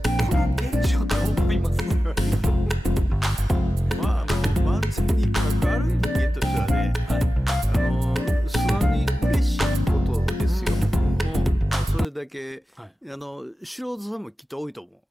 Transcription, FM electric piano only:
0.04 F3 A#3 C4 D4
0.31 F3 A#3 C4 D4
0.72 F3 A#3 C4 D4
1.10 F3 A#3 C4 D4
1.37 F3 G#3 C4 F4
1.78 F3 G#3 C4 F4
2.17 F3 G#3 C4 F4
2.43 F3 G#3 C4 F4
2.85 F3 G#3 C4 F4
3.50 F3 G#3 C4 F4
3.91 F3 G#3 C4 F4
4.29 F3 G#3 C4 F4
4.56 F3 G#3 C4 F4
4.97 F3 G#3 C4 F4
5.35 F3 G#3 C4 F4
5.62 F3 A#3 C4 D4
6.03 F3 A#3 C4 D4
6.41 F3 A#3 C4 D4
6.68 F3 A#3 C4 D4
7.09 F3 A#3 C4 D4
7.74 F3 A#3 C4 D4
8.15 F3 A#3 C4 D4
8.54 F3 A#3 C4 D4
8.80 F3 A#3 C4 D4
9.22 F3 A#3 C4 D4
9.60 F3 A#3 C4 D4
9.87 F3 G#3 C4 F4
10.28 F3 G#3 C4 F4
10.66 F3 G#3 C4 F4
10.93 F3 G#3 C4 F4
11.34 F3 G#3 C4 F4
11.99 F3 G#3 C4 F4

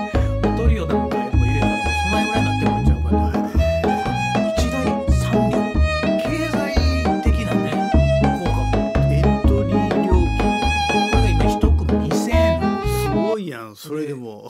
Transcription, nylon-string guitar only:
0.43 G#3 B3 D#4 G#4
0.91 G#3 B3 D#4 G#4
1.11 G#3 B3 D#4 G#4
1.61 G#3 B3 D#4 G#4
2.11 G#3 B3 D#4 G#4
2.62 G#3 B3 D#4 G#4
3.11 G#3 B3 D#4 G#4
3.32 G#3 B3 D#4 G#4
3.84 G#3 B3 E4 G#4
4.35 G#3 B3 E4 G#4
4.83 G#3 B3 E4 G#4
5.32 G#3 B3 E4 G#4
5.54 G#3 B3 E4 G#4
6.04 G3 A#3 D#4 G4
6.53 G3 A#3 D#4 G4
7.05 G3 A#3 D#4 G4
7.53 G3 A#3 D#4 G4
7.73 G3 A#3 D#4 G4
8.21 G#3 C#4 E4 G#4
8.73 G#3 C#4 E4 G#4
9.23 G#3 C#4 E4 G#4
9.72 G#3 C#4 E4 G#4
9.94 G#3 C#4 E4 G#4
10.42 G#3 B3 D#4 G#4
10.93 G#3 B3 D#4 G#4
11.43 G#3 B3 D#4 G#4
11.91 G#3 B3 D#4 G#4
12.12 G#3 B3 D#4 G#4
12.61 G#3 B3 E4 G#4
13.13 G#3 B3 E4 G#4

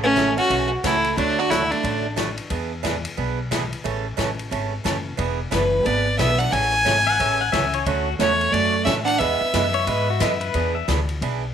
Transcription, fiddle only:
0.03 C#4
0.37 F#4
0.84 E4
1.18 D4
1.38 F#4
1.50 E4
1.71 D4
5.51 B4
5.85 D5
6.18 E5
6.38 F#5
6.52 G#5
8.20 C#5
8.53 D5
8.85 E5
9.05 F#5
9.18 E5

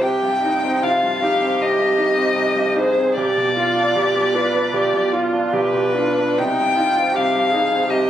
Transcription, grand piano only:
0.00 C2
0.22 G2
0.44 D#4
0.64 C4
0.83 C2
1.03 G2
1.22 D#4
1.42 C4
1.60 C2
1.78 G2
1.98 D#4
2.17 C4
2.35 C2
2.56 G2
2.76 D#4
2.98 C4
3.17 B1
3.37 B2
3.57 F4
3.76 D4
3.96 B1
4.16 B2
4.35 F4
4.54 D4
4.73 B1
4.93 B2
5.13 F4
5.33 D4
5.53 B1
5.74 B2
5.97 F4
6.19 D4
6.40 C2
6.60 G2
6.79 D#4
6.98 C4
7.17 C2
7.35 G2
7.54 D#4
7.72 C4
7.90 C2

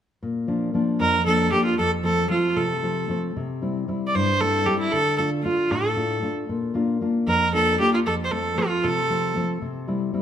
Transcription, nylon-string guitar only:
0.23 A#2
0.47 F3 A#3 D4
0.74 F3 A#3 D4
1.00 F2
1.26 F3 A#3 D4
1.52 F3 A#3 D4
1.79 F2
2.03 F3 A3 C4
2.30 F3 A3 C4
2.57 C3
2.83 F3 A3 C4
3.09 F3 A3 C4
3.36 C3
3.62 G3 C4 E4
3.88 G3 C4 E4
4.15 G2
4.40 G3 C4 E4
4.66 G3 C4 E4
4.93 D3
5.19 A3 D4 F4
5.45 A3 D4 F4
5.71 A2
5.96 A3 D4 F4
6.22 A3 D4 F4
6.49 A#2
6.74 A#3 D4 F4
7.01 A#3 D4 F4
7.27 F2
7.53 A#3 D4 F4
7.79 A#3 D4 F4
8.06 F2
8.31 F3 A3 C4
8.58 F3 A3 C4
8.84 C3
9.10 F3 A3 C4
9.36 F3 A3 C4
9.62 C3
9.88 G3 C4 E4
10.14 G3 C4 E4

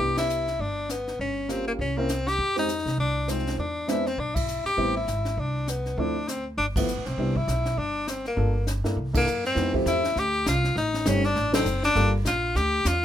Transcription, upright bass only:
0.00 C2
0.59 G1
1.19 G1
1.79 C2
2.39 F2
2.86 C3
2.98 C2
3.58 E2
4.18 B1
4.65 muted upright bass stroke
4.77 A1
5.07 G#1
5.37 C2
5.98 D2
6.57 G1
6.97 A1
7.07 B1
7.18 C2
7.48 B1
7.77 G1
8.37 G1
8.84 G2
8.97 C2
9.27 F#2
9.56 F2
9.86 E2
10.16 D2
10.46 C2
10.76 A1
11.05 G1
11.35 A1
11.65 F#1
11.96 G1
12.25 A#1
12.55 D2
12.85 E2

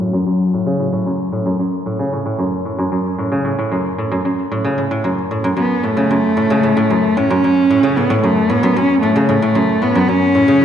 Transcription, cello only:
Already playing: F#3
0.81 F#3
5.57 B3
5.84 A3
7.17 C#4
7.96 B3
8.22 A3
8.49 B3
8.76 C#4
9.01 A3
9.28 A3
9.82 B3
10.08 C#4

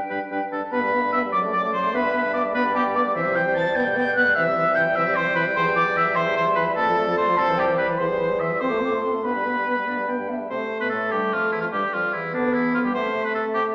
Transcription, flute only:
Already playing: G5
0.51 A5
0.71 B5
1.12 E6
1.32 D6
1.52 D6
1.74 C6
1.94 B5
2.34 D6
2.55 B5
2.75 G5
2.95 D6
3.16 E6
3.35 G6
3.55 A6
3.75 G6
3.95 G6
4.15 F#6
4.35 E6
4.75 G6
4.95 E6
5.16 C6
5.35 B5
5.56 C6
5.75 D6
5.97 E6
6.15 C6
6.35 C6
6.56 B5
6.75 A5
7.17 C6
7.36 A5
7.57 G5
7.77 B5
7.98 C6
8.40 E6
8.60 C6
8.68 D6
8.78 C6
8.85 D6
8.94 C6
9.24 B5
10.51 C5
10.81 B4
10.91 A4
11.10 G4
11.32 F4
11.53 E4
11.63 F4
11.73 G4
11.93 F4
12.14 E4
12.35 D4
12.53 E4
12.74 F4
12.84 G4
12.95 E5
13.13 E5
13.34 E5
13.54 E5

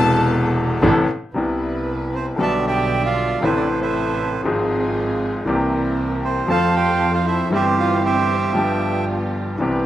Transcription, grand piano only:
Already playing: E1 E2 C3 A3 B3 E4
0.82 A1 A2 C3 A3 B3 E4
1.34 C2 C3 G3 B3 E4
2.36 B1 B2 D3 G3 B3
2.41 D4
3.41 A1 A2 C3 A3 C4 E4
4.43 G#1 G#2 F3 G#3 C4
4.48 G#4
5.46 C2 C3 E3 A#3 C4 G4
6.48 F2 F3 A3 C4 A4
7.50 G1 G2 E3 G3 C4
7.54 G4
8.53 G1 G2 F3 B3 D4
8.57 G4
9.58 C2 C3 E3 B3 C4 G4

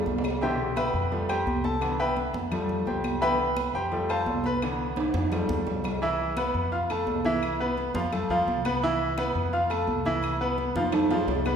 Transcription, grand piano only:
Already playing: F3 G3 A3
0.42 B2 D3 E3 G4 C5 E5 G5
0.77 B4 E5 G5 B5
1.12 F3 G3 A3
1.29 G4 C5 G5
1.65 A4 A5
1.81 D3 E3 B3
2.00 B4 E5 G5 B5
2.51 F3 G3 A3
2.87 G4 C5 G5
3.21 D3 E3 B3 B4 E5 G5 B5
3.75 G4 C5 G5
3.92 F3 G3 A3
4.10 A4 C5 F5 A5
4.46 B4 B5
4.63 D3 E3 B3
5.32 F3 G3 A3
6.02 E3 E4 E5
6.37 B3 B4 B5
6.72 F4 F5 F6
6.90 A3 A4 A5
7.25 E3 E4 E5
7.60 B3 B4 B5
7.95 F3 F4 F5
8.13 A3 A4 A5
8.30 F3 F4 F5
8.66 B3 B4 B5
8.83 E3 E4 E5
9.18 B3 B4 B5
9.53 F4 F5 F6
9.70 A3 A4 A5
10.06 E3 E4 E5
10.41 B3 B4 B5
10.76 F3 F4 F5
10.93 A3 A4 A5
11.11 F3 F4 F5
11.46 B3 B4 B5

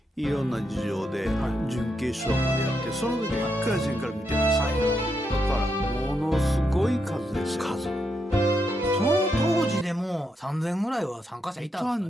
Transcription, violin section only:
2.18 F5
2.29 E5
2.69 C5
2.82 B4
3.21 C5
3.32 C#5
4.28 E5
4.64 C5
4.75 B4
5.00 A4
5.26 G4
8.31 C5
8.69 A4
8.80 B4
9.04 D5
9.29 C5

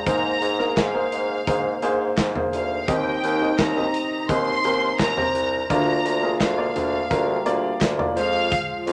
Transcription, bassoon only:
0.06 G#2
0.42 G#2
0.77 G#2
1.12 G#2
1.47 G#2
1.82 G#2
2.17 G#2
2.53 D2
2.88 D#2
3.23 D#2
3.59 D#2
4.29 D#2
4.64 D#2
4.99 D#2
5.34 C2
5.70 D2
6.05 D2
6.40 D2
6.75 D2
7.11 D2
7.45 D2
7.81 D2
8.16 F2
8.87 F2

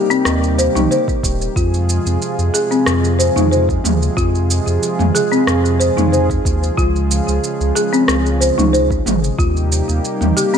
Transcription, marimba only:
0.10 C4
0.58 C5
0.75 D#4
0.91 C5
1.56 F4
2.54 G#4
2.71 C4
3.19 C5
3.36 D#4
3.51 C5
4.17 F4
5.15 G#4
5.32 C4
5.80 C5
5.97 D#4
6.12 C5
6.77 F4
7.76 G#4
7.93 C4
8.41 C5
8.58 D#4
8.73 C5
9.39 F4
10.37 G4
10.54 C4

